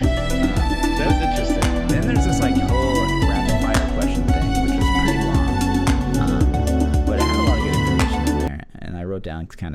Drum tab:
HH |xxxxxxxxxxxxxxxx|xxxxxxxxxxxxxxxx|xxxxxxxxxxxxxxxx|xxxxxxxxxxxxxxxx|
CP |------------x---|------------x---|------------x---|------------x---|
T2 |--------------o-|-o--------o-----|-o------------o-|-o--------o-----|
BD |o---o---o---o---|o---o---o---o---|o---o---o---o---|o---o---o---o---|